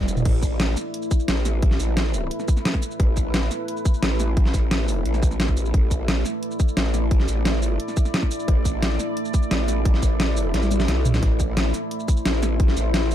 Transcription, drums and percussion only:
0.08 closed hi-hat medium
0.08 shaker medium
0.17 mid tom medium
0.17 shaker soft
0.25 kick loud
0.25 closed hi-hat loud
0.25 crash loud
0.43 kick medium
0.43 closed hi-hat medium
0.43 shaker medium
0.60 snare loud
0.60 closed hi-hat loud
0.77 snare soft
0.77 closed hi-hat medium
0.77 shaker medium
0.94 closed hi-hat loud
1.03 shaker soft
1.11 kick loud
1.11 closed hi-hat medium
1.11 shaker medium
1.20 shaker soft
1.28 snare loud
1.28 closed hi-hat loud
1.45 snare medium
1.45 closed hi-hat medium
1.45 shaker medium
1.62 kick loud
1.62 closed hi-hat medium
1.71 snare soft
1.80 closed hi-hat medium
1.80 shaker medium
1.97 snare loud
1.97 closed hi-hat medium
2.14 open hi-hat medium
2.14 shaker medium
2.31 closed hi-hat loud
2.40 snare soft
2.40 shaker soft
2.48 kick loud
2.48 closed hi-hat medium
2.48 shaker medium
2.57 snare soft
2.57 shaker soft
2.65 snare loud
2.65 closed hi-hat medium
2.74 kick medium
2.74 snare medium
2.83 closed hi-hat medium
2.83 shaker medium
2.91 shaker soft
3.00 kick loud
3.00 closed hi-hat medium
3.17 kick medium
3.17 closed hi-hat medium
3.17 shaker medium
3.34 snare loud
3.34 closed hi-hat medium
3.51 snare soft
3.51 closed hi-hat medium
3.51 shaker medium
3.68 closed hi-hat medium
3.77 shaker soft
3.85 kick loud
3.85 closed hi-hat medium
3.85 shaker medium
3.94 shaker soft
4.03 snare loud
4.03 closed hi-hat medium
4.20 snare medium
4.20 closed hi-hat medium
4.20 shaker medium
4.37 kick loud
4.37 closed hi-hat medium
4.45 snare soft
4.54 kick medium
4.54 closed hi-hat medium
4.54 shaker medium
4.71 snare loud
4.71 closed hi-hat medium
4.88 open hi-hat medium
4.88 shaker medium
5.05 closed hi-hat medium
5.14 snare soft
5.14 shaker soft
5.23 kick loud
5.23 closed hi-hat medium
5.23 shaker medium
5.31 snare soft
5.31 shaker soft
5.40 snare loud
5.40 closed hi-hat medium
5.48 kick medium
5.48 snare soft
5.57 closed hi-hat medium
5.57 shaker medium
5.65 shaker soft
5.74 kick loud
5.74 closed hi-hat medium
5.91 kick medium
5.91 closed hi-hat medium
5.91 shaker medium
6.08 snare loud
6.08 closed hi-hat medium
6.25 snare soft
6.25 closed hi-hat medium
6.25 shaker medium
6.43 closed hi-hat medium
6.51 shaker soft
6.60 kick loud
6.60 closed hi-hat medium
6.60 shaker medium
6.68 shaker soft
6.77 snare loud
6.77 closed hi-hat medium
6.94 snare medium
6.94 closed hi-hat medium
6.94 shaker medium
7.11 kick loud
7.11 closed hi-hat medium
7.20 snare soft
7.28 closed hi-hat medium
7.28 shaker medium
7.45 snare loud
7.45 closed hi-hat medium
7.63 open hi-hat medium
7.63 shaker medium
7.80 closed hi-hat medium
7.88 snare soft
7.88 shaker soft
7.97 kick loud
7.97 closed hi-hat medium
7.97 shaker medium
8.05 snare soft
8.05 shaker soft
8.14 snare loud
8.14 closed hi-hat medium
8.22 kick medium
8.22 snare soft
8.31 closed hi-hat medium
8.31 shaker medium
8.40 shaker soft
8.48 kick loud
8.48 closed hi-hat medium
8.65 kick medium
8.65 closed hi-hat medium
8.65 shaker medium
8.83 snare loud
8.83 closed hi-hat loud
9.00 snare soft
9.00 closed hi-hat medium
9.00 shaker medium
9.17 closed hi-hat loud
9.25 shaker soft
9.34 kick loud
9.34 closed hi-hat medium
9.34 shaker medium
9.43 shaker soft
9.51 snare loud
9.51 closed hi-hat medium
9.68 snare medium
9.68 closed hi-hat medium
9.68 shaker medium
9.85 kick loud
9.85 closed hi-hat loud
9.94 snare soft
10.03 kick medium
10.03 closed hi-hat medium
10.03 shaker medium
10.20 snare loud
10.20 closed hi-hat loud
10.37 open hi-hat medium
10.37 shaker medium
10.54 snare medium
10.54 closed hi-hat loud
10.63 high tom medium
10.63 shaker soft
10.71 closed hi-hat medium
10.71 high tom medium
10.71 shaker medium
10.80 snare medium
10.80 shaker soft
10.88 snare medium
10.88 closed hi-hat loud
11.05 closed hi-hat medium
11.05 mid tom loud
11.05 shaker medium
11.14 snare medium
11.14 shaker soft
11.23 kick loud
11.23 closed hi-hat medium
11.40 kick medium
11.40 closed hi-hat medium
11.40 shaker medium
11.57 snare loud
11.57 closed hi-hat loud
11.74 snare soft
11.74 closed hi-hat medium
11.74 shaker medium
11.91 closed hi-hat medium
12.00 shaker soft
12.08 kick loud
12.08 closed hi-hat medium
12.08 shaker medium
12.17 shaker soft
12.25 snare loud
12.25 closed hi-hat medium
12.43 snare medium
12.43 closed hi-hat medium
12.43 shaker medium
12.60 kick loud
12.60 closed hi-hat medium
12.68 snare soft
12.77 closed hi-hat medium
12.77 shaker medium
12.94 snare loud
12.94 closed hi-hat medium
13.11 open hi-hat medium
13.11 shaker medium

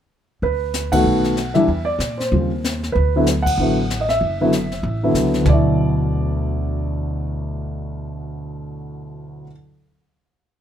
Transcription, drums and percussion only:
0.43 brush sweep soft
0.43 kick soft
0.74 snare soft
0.74 hi-hat pedal medium
0.92 kick medium
0.92 ride medium
1.05 brush sweep soft
1.24 snare soft
1.37 snare soft
1.37 hi-hat pedal soft
1.55 snare soft
1.68 brush sweep soft
1.68 kick soft
2.00 snare medium
2.00 hi-hat pedal soft
2.20 snare soft
2.32 brush sweep soft
2.32 kick soft
2.64 snare soft
2.64 hi-hat pedal soft
2.83 snare soft
2.96 brush sweep soft
2.96 kick soft
3.27 snare soft
3.27 hi-hat pedal medium
3.46 kick medium
3.46 ride medium
3.58 brush sweep soft
3.90 snare soft
3.90 hi-hat pedal soft
4.09 snare soft
4.21 brush sweep soft
4.21 kick soft
4.53 snare medium
4.53 hi-hat pedal soft
4.72 snare soft
4.83 brush sweep soft
4.83 kick soft
5.15 snare soft
5.15 hi-hat pedal soft
5.34 snare soft
5.46 kick medium
5.46 floor tom medium

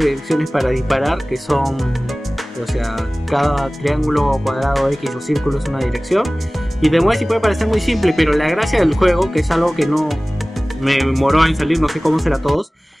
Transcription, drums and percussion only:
0.01 cross-stick loud
0.01 clap loud
0.01 shaker medium
0.17 shaker medium
0.31 closed hi-hat medium
0.31 shaker medium
0.46 shaker medium
0.61 kick loud
0.61 shaker medium
0.76 shaker medium
0.90 cross-stick loud
0.90 closed hi-hat medium
0.90 shaker medium
1.06 kick loud
1.06 shaker medium
1.20 cross-stick loud
1.20 shaker medium
1.36 shaker soft
1.50 closed hi-hat medium
1.50 shaker medium
1.66 shaker medium
1.79 kick loud
1.79 shaker medium
1.95 cross-stick loud
1.95 shaker medium
2.09 closed hi-hat medium
2.09 shaker soft
2.25 shaker medium
2.39 cross-stick loud
2.39 clap loud
2.39 shaker medium
2.55 shaker medium
2.69 kick loud
2.69 closed hi-hat medium
2.69 shaker medium
2.84 shaker medium
2.98 kick loud
2.98 shaker medium
3.14 shaker medium
3.28 cross-stick loud
3.28 closed hi-hat medium
3.28 shaker medium
3.43 kick loud
3.43 shaker medium
3.58 cross-stick loud
3.58 shaker medium
3.73 shaker soft
3.87 kick medium
3.87 closed hi-hat medium
3.87 shaker medium
4.03 shaker medium
4.17 kick loud
4.17 shaker medium
4.33 shaker medium
4.47 closed hi-hat medium
4.47 shaker soft
4.62 kick loud
4.62 shaker medium
4.76 cross-stick loud
4.76 clap loud
4.76 shaker medium
4.92 shaker medium
5.06 closed hi-hat medium
5.06 shaker medium
5.22 shaker medium
5.36 kick loud
5.36 shaker medium
5.51 shaker medium
5.65 cross-stick loud
5.65 closed hi-hat medium
5.65 shaker medium
5.81 kick loud
5.81 shaker medium
5.95 cross-stick loud
5.95 shaker medium
6.11 shaker soft
6.25 closed hi-hat medium
6.25 shaker medium
6.41 shaker medium
6.54 kick loud
6.54 high tom medium
6.54 shaker medium
6.71 shaker medium
6.84 closed hi-hat medium
6.84 mid tom medium
6.84 shaker medium
7.00 mid tom medium
7.00 shaker medium
7.14 mid tom loud
7.14 shaker medium
7.30 shaker medium
7.44 closed hi-hat medium
7.44 floor tom loud
7.44 shaker medium
7.59 floor tom loud
7.59 shaker medium
7.73 kick loud
7.73 crash medium
7.89 shaker medium
8.03 cross-stick loud
8.03 closed hi-hat medium
8.03 shaker medium
8.19 kick loud
8.19 shaker medium
8.33 cross-stick loud
8.33 shaker medium
8.49 shaker soft
8.62 kick medium
8.62 closed hi-hat medium
8.62 shaker medium
8.78 shaker medium
8.92 kick loud
8.92 shaker medium
9.08 shaker medium
9.22 closed hi-hat medium
9.22 shaker medium
9.38 kick loud
9.38 shaker medium
9.52 cross-stick loud
9.52 clap loud
9.52 shaker medium
9.67 shaker medium
9.82 closed hi-hat medium
9.82 shaker medium
9.97 shaker medium
10.11 kick loud
10.11 shaker medium
10.27 shaker medium
10.41 cross-stick loud
10.41 closed hi-hat medium
10.41 shaker medium
10.56 kick loud
10.56 shaker medium
10.70 cross-stick loud
10.70 shaker medium
10.86 shaker soft
11.00 closed hi-hat medium
11.00 shaker medium
11.16 shaker medium
11.30 kick loud
11.30 shaker medium
11.46 cross-stick loud
11.46 shaker medium
11.60 closed hi-hat medium
11.60 shaker medium
11.75 shaker medium
11.89 cross-stick loud
11.89 clap loud
11.89 shaker medium
12.05 shaker medium
12.19 kick loud
12.19 closed hi-hat medium
12.19 shaker medium
12.34 shaker medium
12.48 kick loud
12.48 shaker medium

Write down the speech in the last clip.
direcciones para disparar que son, o sea, cada triángulo, cuadrado, X o círculo es una dirección. Y mueves y puede parecer muy simple, pero la gracia del juego, que es algo que no me demoró en salir, no sé cómo será a todos,